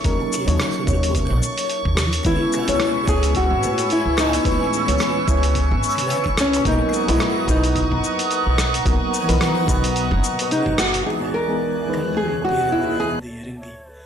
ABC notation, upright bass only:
X:1
M:4/4
L:1/16
Q:"Swing 16ths" 1/4=109
K:Elyd
V:1 name="Upright bass" clef=bass
D,, z2 D,, z2 D,,3 A,,, z3 D,,2 z | C,, z2 C,, z2 C,,3 G,,, z3 C,,2 z | C,, z2 C,, z2 C,,3 G,,, z3 C,,2 z | B,,, z2 B,,, z2 B,,,3 F,,, z3 B,,,2 z |
B,,, z2 B,,, z2 B,,,3 F,,, z3 F,,,2 z | z16 |]